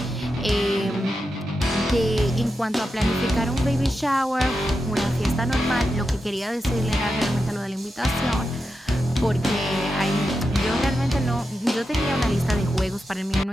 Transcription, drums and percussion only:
0.49 kick loud
0.49 open hi-hat medium
1.61 kick loud
1.61 crash loud
1.90 kick medium
1.90 open hi-hat medium
2.18 kick medium
2.18 open hi-hat medium
2.46 open hi-hat medium
2.74 snare loud
2.74 open hi-hat medium
3.02 kick loud
3.02 open hi-hat medium
3.29 kick loud
3.29 open hi-hat medium
3.58 kick medium
3.58 open hi-hat medium
3.86 kick loud
3.86 open hi-hat medium
4.14 open hi-hat medium
4.41 kick loud
4.41 open hi-hat medium
4.69 kick medium
4.69 open hi-hat medium
4.97 snare loud
4.97 open hi-hat loud
5.25 kick loud
5.25 open hi-hat medium
5.52 kick loud
5.52 open hi-hat medium
5.81 kick medium
5.81 open hi-hat medium
6.08 kick loud
6.08 open hi-hat medium
6.37 open hi-hat medium
6.64 kick medium
6.64 open hi-hat medium
6.93 kick loud
6.93 open hi-hat medium
7.21 snare loud
7.21 open hi-hat medium
7.50 open hi-hat medium
7.77 open hi-hat medium
8.05 kick loud
8.05 open hi-hat medium
8.33 kick medium
8.33 open hi-hat medium
8.61 open hi-hat medium
8.89 kick medium
8.89 open hi-hat medium
9.17 kick medium
9.17 open hi-hat medium
9.44 snare loud
9.44 open hi-hat medium
9.72 open hi-hat medium
10.00 open hi-hat medium
10.28 snare medium
10.42 floor tom loud
10.56 kick loud
10.56 splash medium
10.56 crash loud
10.84 kick medium
10.84 open hi-hat medium
11.12 kick medium
11.12 open hi-hat medium
11.39 open hi-hat medium
11.67 snare loud
11.67 open hi-hat medium
11.95 kick loud
11.95 open hi-hat medium
12.22 kick loud
12.22 open hi-hat medium
12.50 kick loud
12.50 open hi-hat medium
12.77 kick loud
12.77 open hi-hat medium
13.06 open hi-hat medium
13.34 kick loud
13.34 open hi-hat medium

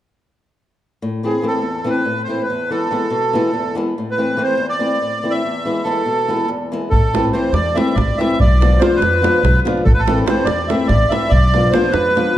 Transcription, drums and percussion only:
6.92 davul low medium
7.15 davul high medium
7.25 davul high soft
7.44 davul high soft
7.54 davul high medium
7.66 davul high soft
7.78 davul high medium
7.88 davul high soft
7.98 davul high medium
7.98 davul low soft
8.21 davul high medium
8.31 davul high soft
8.40 davul low medium
8.62 davul high medium
8.73 davul high soft
8.82 davul high medium
8.92 davul high soft
9.02 davul high medium
9.13 davul high soft
9.24 davul high medium
9.34 davul high soft
9.45 davul high medium
9.45 davul low medium
9.55 davul high soft
9.67 davul high medium
9.77 davul high soft
9.86 davul low medium
10.08 davul high medium
10.18 davul high soft
10.28 davul high medium
10.38 davul high soft
10.47 davul high medium
10.58 davul high soft
10.70 davul high medium
10.80 davul high soft
10.89 davul high medium
10.89 davul low medium
11.02 davul high soft
11.12 davul high medium
11.22 davul high soft
11.32 davul low medium
11.44 davul high soft
11.54 davul high medium
11.63 davul high soft
11.74 davul high medium
11.84 davul high soft
11.94 davul high medium
12.06 davul high soft
12.17 davul high medium
12.27 davul high soft

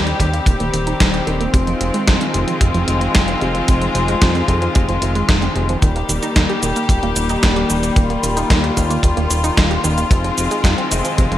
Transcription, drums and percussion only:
0.07 snare soft
0.07 closed hi-hat soft
0.20 kick medium
0.20 closed hi-hat medium
0.34 closed hi-hat soft
0.46 kick loud
0.46 closed hi-hat medium
0.60 closed hi-hat soft
0.74 closed hi-hat medium
0.87 closed hi-hat soft
1.00 kick loud
1.00 snare loud
1.00 closed hi-hat medium
1.14 closed hi-hat soft
1.27 closed hi-hat soft
1.41 closed hi-hat soft
1.54 kick loud
1.54 closed hi-hat medium
1.67 closed hi-hat soft
1.81 closed hi-hat medium
1.94 closed hi-hat soft
2.07 kick loud
2.07 snare loud
2.07 closed hi-hat medium
2.21 closed hi-hat soft
2.34 closed hi-hat medium
2.48 closed hi-hat soft
2.61 kick loud
2.61 closed hi-hat medium
2.74 closed hi-hat soft
2.88 closed hi-hat medium
3.01 closed hi-hat soft
3.15 kick loud
3.15 snare loud
3.15 closed hi-hat medium
3.28 closed hi-hat soft
3.41 closed hi-hat soft
3.55 closed hi-hat soft
3.68 kick loud
3.68 closed hi-hat medium
3.82 closed hi-hat soft
3.95 closed hi-hat medium
4.08 closed hi-hat soft
4.22 kick loud
4.22 snare loud
4.22 closed hi-hat medium
4.35 snare soft
4.35 closed hi-hat soft
4.48 kick medium
4.48 closed hi-hat medium
4.62 closed hi-hat soft
4.75 kick loud
4.75 closed hi-hat medium
4.89 closed hi-hat soft
5.02 closed hi-hat medium
5.15 closed hi-hat soft
5.29 kick loud
5.29 snare loud
5.29 closed hi-hat medium
5.42 closed hi-hat soft
5.56 closed hi-hat soft
5.69 closed hi-hat soft
5.82 kick loud
5.82 closed hi-hat medium
5.82 cabasa soft
5.96 closed hi-hat soft
6.09 closed hi-hat medium
6.09 cabasa medium
6.23 closed hi-hat soft
6.23 cabasa soft
6.36 kick loud
6.36 snare loud
6.36 closed hi-hat medium
6.36 cabasa soft
6.49 closed hi-hat soft
6.63 closed hi-hat medium
6.63 cabasa medium
6.76 closed hi-hat soft
6.76 cabasa soft
6.89 kick loud
6.89 closed hi-hat medium
6.89 cabasa soft
7.03 closed hi-hat soft
7.16 closed hi-hat medium
7.16 cabasa medium
7.29 closed hi-hat soft
7.29 cabasa soft
7.43 kick loud
7.43 snare loud
7.43 closed hi-hat medium
7.43 cabasa soft
7.56 closed hi-hat soft
7.70 closed hi-hat soft
7.70 cabasa medium
7.83 closed hi-hat soft
7.83 cabasa soft
7.96 kick loud
7.96 closed hi-hat medium
7.96 cabasa soft
8.10 closed hi-hat soft
8.23 closed hi-hat medium
8.23 cabasa medium
8.37 closed hi-hat soft
8.37 cabasa soft
8.50 kick loud
8.50 snare loud
8.50 closed hi-hat medium
8.50 cabasa soft
8.64 snare soft
8.64 closed hi-hat soft
8.77 kick medium
8.77 closed hi-hat medium
8.77 cabasa medium
8.91 closed hi-hat soft
8.91 cabasa soft
9.03 kick loud
9.03 closed hi-hat medium
9.03 cabasa soft
9.17 closed hi-hat soft
9.31 closed hi-hat medium
9.31 cabasa medium
9.44 closed hi-hat soft
9.44 cabasa soft
9.57 kick loud
9.57 snare loud
9.57 closed hi-hat medium
9.57 cabasa soft
9.71 closed hi-hat soft
9.84 closed hi-hat soft
9.84 cabasa medium
9.98 closed hi-hat soft
9.98 cabasa soft
10.11 kick loud
10.11 closed hi-hat medium
10.11 cabasa soft
10.24 closed hi-hat soft
10.38 closed hi-hat medium
10.38 cabasa medium
10.51 closed hi-hat soft
10.51 cabasa soft
10.64 kick loud
10.64 snare loud
10.64 closed hi-hat medium
10.64 cabasa soft
10.78 closed hi-hat soft
10.92 closed hi-hat medium
10.92 cabasa medium
11.05 closed hi-hat soft
11.05 cabasa soft
11.18 kick loud
11.18 closed hi-hat medium
11.18 cabasa soft
11.32 closed hi-hat soft

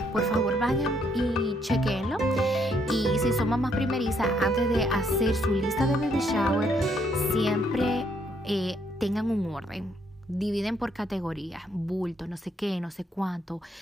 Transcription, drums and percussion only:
0.26 calabash click soft
0.34 calabash thump medium
0.34 calabash click medium
0.52 calabash click soft
0.68 calabash thump medium
0.86 calabash click medium
1.02 calabash thump medium
1.20 calabash click soft
1.29 calabash click soft
1.36 calabash thump medium
1.36 calabash click medium
1.70 calabash thump medium
1.88 calabash click medium
1.96 calabash click soft
2.04 calabash thump medium
2.04 calabash click soft
2.30 calabash click soft
2.38 calabash thump medium
2.38 calabash click medium
2.55 calabash click soft
2.73 calabash thump medium
2.90 calabash click medium
3.06 calabash thump medium
3.24 calabash click soft
3.31 calabash click soft
3.39 calabash thump medium
3.39 calabash click medium
3.72 calabash thump medium
3.90 calabash click medium
3.99 calabash click soft
4.08 calabash thump medium
4.08 calabash click soft
4.34 calabash click soft
4.42 calabash thump medium
4.42 calabash click medium
4.59 calabash click soft
4.76 calabash thump medium
4.91 calabash click medium
5.09 calabash thump medium
5.27 calabash click soft
5.36 calabash click soft
5.44 calabash thump medium
5.44 calabash click medium
5.78 calabash thump medium
5.87 calabash click soft
5.94 calabash click medium
6.12 calabash thump medium
6.12 calabash click soft
6.29 calabash click soft
6.38 calabash click soft
6.47 calabash thump medium
6.47 calabash click medium
6.63 calabash click soft
6.80 calabash thump medium
6.97 calabash click medium
7.15 calabash thump medium
7.30 calabash thump soft
7.47 calabash click soft
7.64 calabash click soft
7.80 calabash thump medium

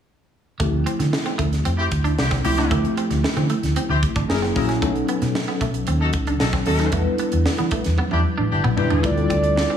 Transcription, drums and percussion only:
0.60 kick loud
0.60 closed hi-hat medium
0.87 closed hi-hat medium
1.00 snare soft
1.00 closed hi-hat soft
1.13 snare loud
1.26 closed hi-hat soft
1.39 kick medium
1.39 closed hi-hat medium
1.53 snare soft
1.53 closed hi-hat soft
1.65 closed hi-hat medium
1.91 kick medium
1.91 closed hi-hat medium
2.05 closed hi-hat soft
2.19 snare loud
2.31 kick medium
2.31 snare soft
2.31 closed hi-hat soft
2.45 open hi-hat medium
2.58 snare soft
2.58 closed hi-hat medium
2.71 kick medium
2.71 closed hi-hat medium
2.85 closed hi-hat soft
2.97 closed hi-hat medium
3.11 snare soft
3.11 closed hi-hat medium
3.24 snare loud
3.37 closed hi-hat soft
3.50 closed hi-hat medium
3.63 snare soft
3.63 closed hi-hat medium
3.76 closed hi-hat medium
4.03 kick medium
4.03 closed hi-hat medium
4.16 kick medium
4.16 closed hi-hat soft
4.30 snare loud
4.43 snare soft
4.56 kick medium
4.56 open hi-hat medium
4.69 snare soft
4.69 closed hi-hat medium
4.82 kick loud
4.82 closed hi-hat medium
4.96 closed hi-hat soft
5.08 closed hi-hat medium
5.22 snare soft
5.22 closed hi-hat medium
5.35 snare loud
5.61 kick medium
5.61 closed hi-hat medium
5.74 closed hi-hat medium
5.87 closed hi-hat medium
6.13 kick medium
6.13 closed hi-hat medium
6.27 closed hi-hat soft
6.40 snare loud
6.53 kick medium
6.53 snare soft
6.66 open hi-hat medium
6.79 snare soft
6.79 closed hi-hat medium
6.92 kick medium
6.92 closed hi-hat medium
7.18 closed hi-hat medium
7.32 closed hi-hat soft
7.46 snare loud
7.58 closed hi-hat soft
7.71 kick medium
7.71 closed hi-hat medium
7.84 snare soft
7.84 closed hi-hat medium
7.98 high tom medium
8.11 high tom soft
8.64 mid tom medium
8.78 floor tom medium
8.91 floor tom medium
9.04 kick medium
9.04 closed hi-hat medium
9.17 closed hi-hat soft
9.30 kick medium
9.30 closed hi-hat medium
9.44 closed hi-hat soft
9.57 snare loud

